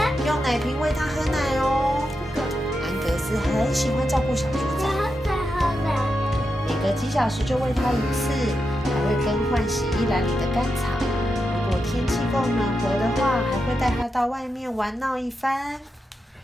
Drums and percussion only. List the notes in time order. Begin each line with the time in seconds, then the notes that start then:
0.18 snare, closed hi-hat
0.55 closed hi-hat
0.90 kick, closed hi-hat
1.26 kick, closed hi-hat
1.63 closed hi-hat
1.99 closed hi-hat
2.36 snare, closed hi-hat
2.72 closed hi-hat
3.08 kick, closed hi-hat
3.44 kick, closed hi-hat
3.81 closed hi-hat
4.16 kick, closed hi-hat
4.53 snare, closed hi-hat
4.89 closed hi-hat
5.24 kick, closed hi-hat
5.60 kick, closed hi-hat
5.96 closed hi-hat
6.32 kick, closed hi-hat
6.68 snare, closed hi-hat
7.05 closed hi-hat
7.40 kick, closed hi-hat
7.77 kick, crash
8.13 closed hi-hat
8.49 closed hi-hat
8.85 snare, closed hi-hat
9.21 closed hi-hat
9.56 kick, closed hi-hat
9.92 kick, closed hi-hat
10.28 closed hi-hat
10.63 closed hi-hat
11.00 snare, closed hi-hat
11.36 closed hi-hat
11.71 kick, closed hi-hat
12.08 kick, closed hi-hat
12.44 closed hi-hat
12.79 closed hi-hat
13.16 snare, closed hi-hat
13.52 closed hi-hat
13.88 kick, closed hi-hat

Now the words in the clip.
用奶瓶喂他喝奶哦。这个，安格斯很喜欢照顾小猪仔。对，每隔几小时就喂它一次，还会更换洗衣篮里的干草。如果天气够暖和的话，还会带它到外面玩闹一番。